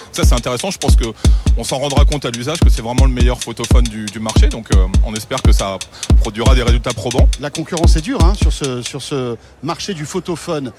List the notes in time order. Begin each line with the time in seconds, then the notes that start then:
0.16 closed hi-hat
0.23 kick
0.37 closed hi-hat
0.59 closed hi-hat
0.82 closed hi-hat
0.88 kick
1.03 closed hi-hat
1.25 kick, closed hi-hat
1.46 kick, closed hi-hat
1.69 closed hi-hat
1.90 closed hi-hat
1.97 kick
2.12 closed hi-hat
2.34 closed hi-hat
2.55 closed hi-hat
2.62 kick
2.77 closed hi-hat
2.98 kick, closed hi-hat
3.20 kick, closed hi-hat
3.41 closed hi-hat
3.64 closed hi-hat
3.71 kick
3.85 closed hi-hat
4.08 closed hi-hat
4.29 closed hi-hat
4.36 kick
4.51 closed hi-hat
4.72 kick, closed hi-hat
4.94 kick, closed hi-hat
5.16 closed hi-hat
5.38 closed hi-hat
5.45 kick
5.59 closed hi-hat
5.81 closed hi-hat
6.03 closed hi-hat
6.10 kick
6.25 closed hi-hat
6.46 kick, closed hi-hat
6.68 kick, closed hi-hat
6.90 closed hi-hat
7.11 closed hi-hat
7.19 kick
7.33 closed hi-hat
7.55 closed hi-hat
7.77 closed hi-hat
7.84 kick
7.98 closed hi-hat
8.20 kick, closed hi-hat
8.42 kick, closed hi-hat
8.64 closed hi-hat